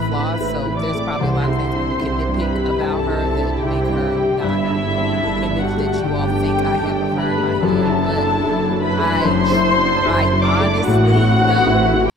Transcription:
Already playing: A1 A2 E3 A3 C4 D4 E4 A4 B4 C5 B5
0.12 D4
0.38 A1 A2 E4 C5
0.67 E3
0.78 C4 E4 A4 D5 D6
0.94 A3
1.18 C2 C3 C4 E4 C5 C6
1.48 E4
1.59 C4 E4
1.74 D4
2.00 C2 C3 E4 C5
2.29 G2
2.41 C4 E4 G4 B4 B5
2.55 G3
2.81 C2 G2 C3 G3 A4 A5
3.09 E4
3.21 C4 E4
3.36 D4
3.61 C2 C3 E4 G4 C5 G5
3.89 G2
4.02 C4 E4 G4
4.17 G3
4.41 G1 G2 E4 E5
4.70 D4
4.83 A3 D4
4.97 C4
5.23 G1 G2 D4 A4
5.50 D3
5.61 A3 D4 F#4 G4 F#5
5.77 A3
6.01 G1 G2 D3 G4 G5
6.30 D4
6.42 A3 D4
6.56 C4
6.82 G1 G2 D4 A4
7.11 D3
7.21 A3 D4 G4 B4 B5
7.37 A3
7.61 F#1 F#2 D4 E4 A4 A5
7.90 E4
8.03 D4 E4
8.16 D4
8.42 F#1 F#2 E4 A4
8.71 F#3
8.82 D4 E4 B4 B5
8.98 A3
9.23 F#1 F#2 C5 C6
9.52 E4
9.64 D4 E4
9.79 D4
10.04 F#1 F#2 E4 A4
10.33 F#3
10.44 D4 E4 D5 D6
10.60 A3
10.84 A1 A2 F#4 F#5
11.15 E4
11.25 C4 E4
11.41 D4
11.67 A1 A2 E4 B4
11.94 E3
12.06 C4 G4

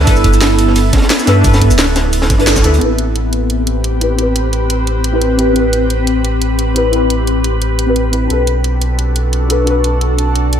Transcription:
Already playing: B3 D4 E4 A4 B4
0.04 G1 D4 E4, kick, closed hi-hat, ride, shaker
0.08 A4 B4
0.16 shaker
0.24 kick, closed hi-hat, ride
0.33 closed hi-hat, shaker
0.41 snare, closed hi-hat, ride, shaker
0.59 closed hi-hat, open hi-hat, ride
0.67 snare
0.76 closed hi-hat, ride, shaker
0.93 kick, snare, closed hi-hat, ride
0.97 snare, closed hi-hat
1.02 snare, closed hi-hat
1.10 snare, closed hi-hat, ride, shaker
1.19 snare, shaker
1.26 G2 D4 E4 A4 B4, snare, closed hi-hat, open hi-hat, ride, shaker
1.41 D4 E4, kick, closed hi-hat, ride, shaker
1.46 A4 B4
1.53 snare, closed hi-hat, shaker
1.62 kick, closed hi-hat, ride
1.70 D1, closed hi-hat, shaker
1.78 snare, closed hi-hat, ride, shaker
1.96 snare, closed hi-hat, open hi-hat, ride, shaker
2.13 closed hi-hat, ride, shaker
2.22 snare, closed hi-hat
2.30 G1, kick, snare, closed hi-hat, ride, shaker
2.38 D4 E4 A4 B4, closed hi-hat
2.47 snare, closed hi-hat, ride, shaker
2.56 kick, snare, closed hi-hat, shaker
2.63 D2 D4 E4 A4 B4, snare, open hi-hat, ride, shaker
2.74 closed hi-hat
2.78 A1 C4 E4 G4 B4, closed hi-hat
2.83 G4 B4
2.98 closed hi-hat
3.16 closed hi-hat
3.33 closed hi-hat
3.50 closed hi-hat
3.67 closed hi-hat
3.84 closed hi-hat
4.00 C4 E4 G4 B4, closed hi-hat
4.16 C4 E4, closed hi-hat
4.20 G4 B4
4.36 closed hi-hat
4.53 closed hi-hat
4.70 closed hi-hat
4.87 closed hi-hat
5.04 closed hi-hat
5.12 C4 E4 G4 B4
5.22 closed hi-hat
5.37 C4 E4 G4 B4, closed hi-hat
5.53 C4 E4, closed hi-hat
5.57 G4 B4
5.73 closed hi-hat
5.90 closed hi-hat
6.07 closed hi-hat
6.25 closed hi-hat
6.42 closed hi-hat
6.59 closed hi-hat
6.74 C4 E4 G4 B4, closed hi-hat
6.90 C4 E4, closed hi-hat
6.94 G4 B4
7.10 closed hi-hat
7.27 closed hi-hat
7.44 closed hi-hat
7.62 closed hi-hat
7.79 closed hi-hat
7.86 C4 E4 G4 B4
7.96 closed hi-hat
8.11 C4 E4 G4 B4, closed hi-hat
8.27 B1 D4 F#4 A4, closed hi-hat
8.31 A4 B4
8.47 closed hi-hat
8.64 closed hi-hat
8.82 closed hi-hat
8.99 closed hi-hat
9.16 closed hi-hat
9.33 closed hi-hat
9.48 D4 F#4 A4 B4, closed hi-hat
9.64 D4 F#4, closed hi-hat
9.68 A4 B4
9.84 closed hi-hat
10.01 closed hi-hat
10.18 closed hi-hat
10.36 closed hi-hat
10.53 closed hi-hat

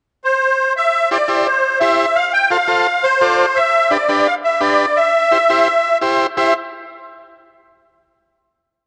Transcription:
0.24 C5
0.77 E5
1.11 E4 G4 C5 D5
1.28 E4 G4 C5
1.46 C5
1.80 E4 G4 C5 E5
2.15 F5
2.33 G5
2.51 F4 A4 C5 F5
2.67 F4 A4 C5
3.03 C5
3.21 F4 A4 D5
3.55 E5
3.91 D4 G4 B4 D5
4.09 D4 G4 B4
4.27 F5
4.44 E5
4.61 D4 G4 B4 D5
4.96 E5
5.31 E4 G4 C5
5.50 E4 G4 C5
6.01 E4 G4 C5
6.37 E4 G4 C5 E5

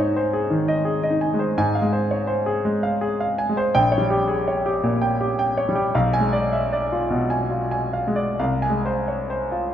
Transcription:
Already playing: G#2 G#3 D#4 C5 D#5 G#5
0.00 C#5
0.16 C5
0.33 G#4
0.50 D#3
0.68 D#5
0.85 G#4
1.03 D#5
1.10 D#4
1.21 G#5
1.34 G#3
1.39 C5
1.58 G#2 G#5
1.75 F5
1.82 G#3
1.93 C5
2.11 C#5
2.27 C5
2.46 G#4
2.65 G#3
2.83 F5
3.01 G#4
3.20 F5
3.38 G#5
3.49 G#3
3.57 C5
3.75 A#1 G5
3.92 C#5
3.98 G3
4.10 G4
4.28 G#4
4.48 C#5
4.66 G4
4.83 A#2
5.01 G5
5.21 G4
5.39 G5
5.57 C#5
5.69 G3
5.75 G4
5.95 B1 F5
6.13 G#5
6.19 G#3
6.33 D5
6.53 E5
6.73 D5
6.92 F4
7.10 B2
7.30 G#5
7.51 F4
7.71 G#5
7.93 F5
8.07 G#3
8.16 D5
8.39 C2 F5
8.62 G#5
8.70 G#3
8.86 C5
9.08 C#5
9.30 C5
9.52 F4

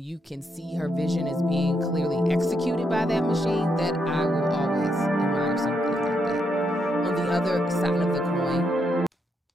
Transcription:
0.04 F3 C4 E4 A4 E5
1.86 E3 B3 D4 G4 D5
3.68 G3 A#3 A4
5.50 F3
7.32 C4 E4 C5

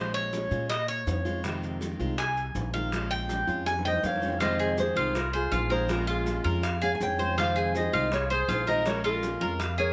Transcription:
Already playing: A#1 F3 G#3 C#4 F4 C5
0.14 C#5, high bongo, maracas
0.33 F3 G#3 C#4 F4, high bongo, maracas
0.51 A#2 G#3 C#4 F4, maracas
0.70 D#5, muted steel-string acoustic guitar stroke, high bongo, maracas
0.88 C#5, maracas
1.07 F2, high bongo, low bongo, maracas
1.25 G#3 C#4 F4, high bongo, maracas
1.44 C3 D#3 G#3 C4 F4, high bongo, maracas
1.62 high bongo, maracas
1.81 D#3 G#3 C4 F4, high bongo, maracas
1.99 C2 D#3 G#3 C4 F4, maracas
2.18 G#5, muted steel-string acoustic guitar stroke, high bongo, maracas
2.37 maracas
2.55 A#1, high bongo, low bongo, maracas
2.73 D#3 G#3 C4 F4 F5, high bongo, maracas
2.92 F3 G#3 C#4 F4, high bongo, maracas
3.11 G5, high bongo, maracas
3.29 F3 G#3 C#4 F4, high bongo, maracas
3.47 F2 G#3 C#4 F4, maracas
3.66 G#5, muted steel-string acoustic guitar stroke, high bongo, maracas
3.79 low bongo
3.85 C5 D#5 G5, maracas
3.91 low bongo
4.03 F2 C#5 F5, low bongo, maracas
4.16 low bongo
4.22 G#3 C#4 F4, maracas
4.28 low bongo
4.40 C3 D#3 G#3 C4 F4 C5 D#5, high bongo, maracas
4.59 G#4, high bongo, maracas
4.77 D#3 G#3 C4 F4 G#4 C5, high bongo, maracas
4.95 C2 D#3 G#3 C4 F4, maracas
5.14 F4 A#4, muted steel-string acoustic guitar stroke, high bongo, maracas
5.33 F4 G#4 C5, maracas
5.52 A#1 F4, high bongo, low bongo, maracas
5.70 D#3 G#3 C4 F4 G#4 A#4 C5, high bongo, maracas
5.88 F3 G#3 C#4 F4 A#4, high bongo, maracas
6.07 F4 G#4, high bongo, maracas
6.25 F3 G#3 C#4 F4, high bongo, maracas
6.44 F2 G#3 C#4 F4 A#4, maracas
6.63 F5, muted steel-string acoustic guitar stroke, high bongo, maracas
6.82 G#4 C#5 F5, maracas
6.94 F5 G#5
7.00 F2 C#5 G5, high bongo, low bongo, maracas
7.18 G#3 C#4 F4 C5, high bongo, maracas
7.37 C3 D#3 G#3 C4 F4 C5 F5, high bongo, maracas
7.56 G#4, high bongo, maracas
7.74 D#3 G#3 C4 F4 C5 D#5, high bongo, maracas
7.92 C2 D#3 G#3 C4 F4, maracas
8.12 G#4 C#5, muted steel-string acoustic guitar stroke, high bongo, maracas
8.30 G#4 C5, maracas
8.48 A#1 F4, high bongo, low bongo, maracas
8.67 D#3 G#3 C4 F4 A#4 C5 D#5, high bongo, maracas
8.85 F3 G#3 C#4 F4 A#4 C#5, high bongo, maracas
9.04 F4 A#4, high bongo, maracas
9.22 F3 G#3 C#4 F4, high bongo, maracas
9.41 F2 G#3 C#4 F4 A#4, maracas
9.60 F5, muted steel-string acoustic guitar stroke, high bongo, maracas
9.78 G#4 A#4 C#5, maracas

